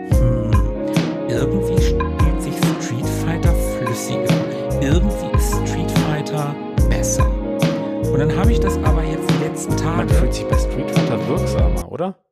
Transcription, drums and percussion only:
0.11 kick loud
0.11 shaker medium
0.53 kick medium
0.53 high woodblock medium
0.53 shaker medium
0.94 snare loud
0.94 shaker medium
1.37 shaker soft
1.77 kick medium
1.77 shaker medium
2.00 high woodblock medium
2.19 kick medium
2.19 high woodblock medium
2.19 shaker soft
2.62 snare loud
2.62 shaker medium
3.03 shaker medium
3.44 kick loud
3.44 shaker medium
3.87 high woodblock medium
3.87 shaker soft
4.27 snare loud
4.27 shaker medium
4.71 shaker soft
4.92 kick medium
5.10 shaker medium
5.34 kick medium
5.34 high woodblock medium
5.52 high woodblock medium
5.52 shaker soft
5.96 snare loud
5.96 shaker medium
6.37 shaker medium
6.78 kick loud
6.78 shaker medium
7.19 kick medium
7.19 high woodblock medium
7.19 shaker soft
7.60 snare loud
7.60 shaker medium
8.04 shaker soft
8.44 kick medium
8.44 shaker medium
8.67 high woodblock medium
8.86 kick medium
8.86 high woodblock medium
8.86 shaker soft
9.29 snare loud
9.29 shaker medium
9.70 shaker medium
10.11 kick loud
10.11 shaker medium
10.52 kick medium
10.52 high woodblock medium
10.52 shaker soft
10.93 snare loud
10.93 shaker medium
11.20 snare soft
11.37 shaker soft
11.59 kick medium
11.77 shaker medium

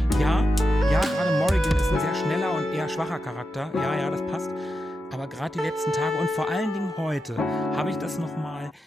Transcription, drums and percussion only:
0.12 closed hi-hat medium
0.57 closed hi-hat medium
1.03 snare loud
1.03 closed hi-hat medium
1.48 kick medium
1.48 closed hi-hat medium
1.64 closed hi-hat medium
1.71 kick loud
1.71 cross-stick medium
1.79 closed hi-hat soft

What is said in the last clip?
Ja, ja, gerade Morrigan ist ein sehr schneller und eher schwacher Charakter. Ja, ja, das passt. Aber gerade die letzten Tage und vor allen Dingen heute habe ich das nochmal